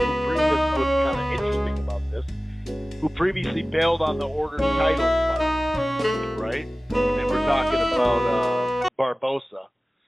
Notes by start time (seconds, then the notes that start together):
0.00 C#2 G#3 B3 C#4 F#4 B4
0.35 E3 B3 D#4 A4 D#5, hi-hat pedal, ride
0.73 C#4 C#5, ride
1.13 C#2 B3 B4, ride
1.38 G#3 G#4, kick, ride
1.50 G#3 C#4 F#4 B4, hi-hat pedal
1.76 ride
1.90 ride
2.28 G#1, ride
2.66 G#3 C#4 F#4 B4, hi-hat pedal, ride
2.91 ride
3.18 B1
3.30 C2
3.43 F#1 G#3 C#4 F#4 B4, ride
3.81 hi-hat pedal, ride
4.06 G#3 C#4 F#4 G#4, ride
4.21 ride
4.45 muted upright bass stroke
4.57 B1 E3 A3 C#4 D#4 G#4 C#5, ride
4.97 F#3 B3 E4 A4 E5, hi-hat pedal, ride
5.36 D#4 D#5, ride
5.74 B1 C#4 C#5, ride
5.99 A4, snare, ride
6.04 A3
6.13 G3 C4 F4 A#4, hi-hat pedal
6.38 F#3 B3 E4 A4, ride
6.52 hi-hat pedal, ride
6.90 F#1 A3 D#4 G#4 B4 C#5, ride
6.94 B3
7.28 G#3 C#4 D#4 F#4 B4 D#5, hi-hat pedal, ride
7.53 ride
7.67 E5, ride
7.71 E4
7.80 snare
7.92 B4, muted upright bass stroke, snare
7.98 B3
8.04 B1 G3 C4 F4 A#4, ride
8.31 F#3 B3 E4 A4
8.43 hi-hat pedal, ride
8.68 ride
8.81 F#4 F#5, ride